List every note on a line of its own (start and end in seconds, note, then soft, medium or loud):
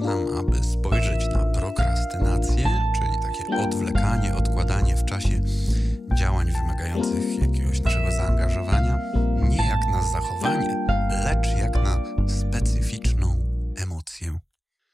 0.02 2.15 D4 medium
0.02 2.17 F4 medium
0.08 2.18 A#4 medium
0.48 0.87 A#1 loud
0.91 1.30 A1 loud
0.91 1.85 E5 medium
1.35 1.58 A1 medium
1.78 2.02 A#1 medium
1.78 3.45 F5 loud
2.20 2.45 A1 loud
2.20 3.50 D4 medium
2.20 3.51 F4 soft
2.20 3.52 A#4 medium
2.49 2.63 A#1 medium
2.64 3.30 A1 medium
2.64 4.10 A5 loud
3.48 6.92 G3 medium
3.48 6.93 A#3 medium
3.48 6.94 D4 medium
3.48 3.64 G5 loud
3.53 6.94 F4 medium
3.53 6.95 A#4 medium
3.95 4.34 G1 loud
3.95 6.51 F5 medium
4.38 4.77 A1 medium
4.81 5.05 A#1 medium
5.25 5.64 G1 loud
5.68 5.92 A1 medium
6.11 6.77 A#1 loud
6.11 6.51 G5 medium
6.55 6.95 A5 medium
6.95 9.09 G3 medium
6.95 9.10 A#3 medium
6.95 9.10 C4 medium
6.99 9.11 F4 medium
6.99 9.12 A#4 medium
7.42 7.80 C2 loud
7.85 8.24 A#1 medium
7.85 8.78 E5 loud
8.28 8.52 A#1 medium
8.72 8.95 C2 medium
8.72 10.39 F5 loud
9.13 9.39 A#1 medium
9.13 10.40 G3 soft
9.13 10.41 A#3 soft
9.13 10.44 C4 soft
9.13 10.45 F4 soft
9.13 10.45 A#4 medium
9.42 9.56 C2 medium
9.58 10.24 A1 medium
9.58 11.03 A5 loud
10.41 13.85 G3 medium
10.41 13.85 A#3 medium
10.41 13.85 D4 medium
10.41 12.00 G5 loud
10.46 13.85 F4 medium
10.46 13.85 A#4 medium
10.88 11.27 G1 loud
10.88 12.55 F5 loud
11.31 11.70 A1 medium
11.75 11.99 A#1 medium
11.75 13.59 D5 medium
12.18 12.57 G1 loud
12.61 12.85 A1 loud
13.05 13.70 A#1 medium